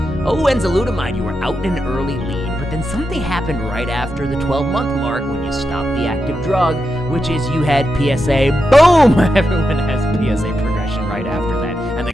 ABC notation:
X:1
M:4/4
L:1/16
Q:1/4=119
K:Ebm
V:1 name="Pipe organ"
G,, E B e B g e B G,, E B e B g e B | B,, D B f d f d f F, D B f d f d f | D, D B f d f d f D, D B f d f d f | =B,, ^D =B ^d B ^f d B ^F, D B d B f d B |
A,, E c f e f e f A,, E c f e f e f | =A,, E =c e c ^f e c B,, E B e B,, =F B =d |]
V:2 name="Pipe organ" clef=bass
G,,,8 G,,,8 | B,,,16 | D,,8 D,,8 | =B,,,16 |
A,,,8 A,,,8 | =A,,,8 B,,,4 B,,,4 |]